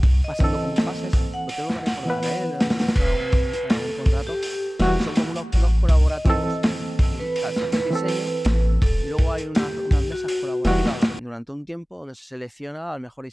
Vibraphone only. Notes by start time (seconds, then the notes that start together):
0.24 D#5
1.34 F#5
1.87 F#5
2.97 B4
3.70 A4
4.27 G4
6.10 D#5
7.19 B4
7.73 B4
8.83 A4
9.56 G4
10.12 F#4